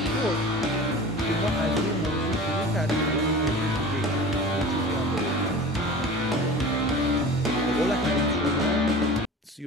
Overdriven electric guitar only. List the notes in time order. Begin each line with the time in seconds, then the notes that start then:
0.06 A2 E3 A3
0.62 C3 G3 C4
0.91 A2 E3
1.18 A2 E3 A3
1.47 D3 A3 D4
1.76 A2 E3
2.05 E3 B3 E4
2.32 G3 D4 G4
2.63 A2 E3
2.90 D#3 A#3 D#4
3.48 A2 E3 A3
3.77 G2 D3 G3
4.33 G3 D4 G4
4.61 F2 C3 F3
5.19 G2 D3 G3
5.47 F2 C3
5.75 F2 C3 F3
6.03 A2 E3 A3
6.33 F2 C3
6.60 C3 G3 C4
6.90 D3 A3 D4
7.19 F2 C3
7.46 B2 F#3 B3
8.04 D3 A3 D4
8.32 F2 C3 F3
8.60 D3 A3 D4
9.17 A2 E3 A3